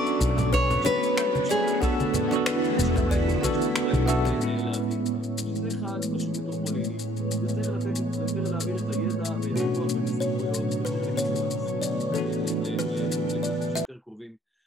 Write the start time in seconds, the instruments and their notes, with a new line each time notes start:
Already playing: string machine F#3 A3 B3, tine electric piano B3 C#4 D4 F#4 A4, nylon-string guitar D5, kalimba C#6
0.06 shaker
0.20 fretless electric bass B1, kick, shaker
0.38 low conga, shaker
0.53 kalimba B4, nylon-string guitar C#5, kick, shaker
0.71 low conga, shaker
0.85 nylon-string guitar B4, kalimba C#5, high bongo, high conga, shaker
1.03 shaker
1.17 finger snap, shaker
1.35 high bongo, high conga, shaker
1.49 nylon-string guitar G#4, kalimba D5, shaker
1.68 shaker
1.80 string machine D3 E3 E4, tine electric piano B3 D4 F#4 A4, kalimba A4, nylon-string guitar A4, kick, shaker
2.00 high conga, shaker
2.14 high conga, low conga, shaker
2.28 tine electric piano B3 D4, high bongo
2.32 tine electric piano F#4 A4, shaker
2.46 kalimba B4, finger snap, shaker
2.64 shaker
2.78 fretless electric bass E1, shaker
2.96 kick, low conga, shaker
3.11 kalimba D5, kick, shaker
3.29 shaker
3.42 tine electric piano B3 D4 F#4 A4, kalimba B4, kick, high bongo, high conga, shaker
3.62 shaker
3.76 finger snap, shaker
3.93 fretless electric bass B1, high conga, shaker
4.06 tine electric piano B3 D4 F#4 A4, kalimba E5, high bongo, shaker
4.25 high bongo, shaker
4.36 tine electric piano A2 G#3 B3, string machine A2 E3 G#3 B3 C#5
4.41 tine electric piano C#4 E4, shaker
4.59 shaker
4.74 shaker
4.91 shaker
5.06 shaker
5.23 shaker
5.38 shaker
5.55 shaker
5.70 shaker
5.88 shaker
6.02 shaker
6.20 shaker
6.34 shaker
6.52 shaker
6.66 shaker
6.84 shaker
6.99 shaker
7.17 shaker
7.31 shaker
7.49 shaker
7.63 shaker
7.81 shaker
7.96 shaker
8.13 shaker
8.28 shaker
8.45 shaker
8.60 shaker
8.78 shaker
8.93 shaker
9.10 shaker
9.25 shaker
9.42 shaker
9.52 tine electric piano B2 A3 C#4, string machine F#3, kalimba F#4
9.57 string machine D3, tine electric piano D4 F#4, shaker
9.74 shaker
9.89 shaker
10.07 shaker
10.20 kalimba C#5, shaker
10.39 shaker
10.54 shaker
10.71 shaker
10.85 kalimba B4, shaker
11.03 shaker
11.17 kalimba C#5, shaker
11.36 shaker
11.51 shaker
11.68 shaker
11.82 kalimba D5, shaker
12.00 shaker
12.10 tine electric piano E3 A3 B3, kalimba A4
12.14 string machine E3 D4, tine electric piano D4 F#4, shaker
12.33 shaker
12.47 shaker
12.65 shaker
12.79 kalimba B4, shaker
12.97 shaker
13.12 shaker
13.29 shaker
13.43 kalimba D5, shaker
13.62 shaker
13.75 kalimba E5, shaker